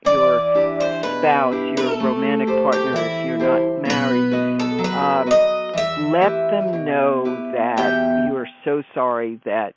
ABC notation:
X:1
M:2/4
L:1/16
Q:1/4=62
K:Em
V:1 name="Twelve-string acoustic guitar"
d3 c B3 A- | A3 G E3 z | B3 A B2 ^d2 | e6 z2 |
g2 z6 |]
V:2 name="Nylon-string guitar"
E,2 [DEG]2 B,,2 [DEG]2 | A,2 [GAc]2 E,2 [GAc]2 | B,2 [FB^d]2 F,2 [FBd]2 | E,2 [EGB]2 B,,2 [EGB]2 |
[E,,B,,B,EGe]2 z6 |]
V:3 name="Upright bass" clef=bass
E,,4 B,,,4 | A,,,4 E,,4 | B,,,4 ^D,,4 | E,,4 B,,,4 |
E,,2 z6 |]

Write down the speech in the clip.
your spouse, your romantic partner if you're not married, um, let them know that you're so sorry that